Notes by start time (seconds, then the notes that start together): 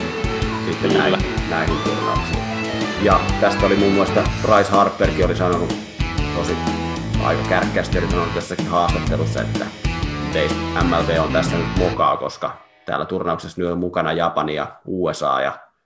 Already playing: A2 F#3 A4
0.24 A2 F#3, kick, ride
0.41 A2 E3, kick, ride
0.71 A2 E3, ride
0.81 A2
0.90 A2 F#3, snare, ride
1.05 G3
1.20 A2 F#3, kick, ride
1.29 A2
1.37 A2 E3, kick, ride
1.67 A2 E3 D6, kick, ride
1.77 snare
1.84 A2 F#3, snare, ride
2.02 C6
2.15 E2 A2 F#3, kick, ride
2.19 A5
2.32 A2 E3 G5, kick, ride
2.51 E5
2.63 A2 E3, ride
2.69 D#5
2.73 A2
2.80 A2 F#3, snare, ride
2.84 D5
2.97 E2 C5
3.10 A2 F#3, kick, ride
3.15 A4
3.21 G2
3.28 A2 E3 G4, kick, ride
3.46 E4
3.59 A2 E3, kick, ride
3.64 A4
3.69 snare
3.76 E2 A2 F#3, snare
3.93 snare
4.07 A2 F#3, mid tom
4.17 snare
4.25 A1 A2, kick, crash
4.56 muted fingered electric bass stroke, muted distorted electric guitar stroke, ride
4.74 snare, ride
5.04 D#2 D#3, kick, snare, ride
5.22 A1 A2, kick, ride
5.52 A1 A2, ride
5.70 snare, ride
6.00 E2 E3, kick, ride
6.18 D2 D3, kick, ride
6.48 E2 E3, ride
6.67 snare, ride
6.82 snare
6.96 A1 A2, ride
7.14 A1 A2, kick, ride
7.45 ride
7.62 A1 A2, snare, ride
7.92 G1 G2, kick, ride
8.10 A1 A2, kick, ride
8.40 muted distorted electric guitar stroke, muted fingered electric bass stroke, ride
8.59 snare, ride
8.75 snare
8.88 D#2 D#3, kick, snare, ride
9.06 A1 A2, kick, ride
9.36 A1 A2, ride
9.55 snare, ride
9.85 E2 E3, kick, ride
10.03 D2 D3, kick, ride
10.32 E2 E3, ride
10.50 snare, ride
10.81 D2 D3, kick, snare, ride
10.99 snare
11.14 snare
11.28 C2 C3
11.38 high tom
11.45 A1 A2, mid tom
11.76 A1 A2 E3 A3 C4 E4 A4, kick, crash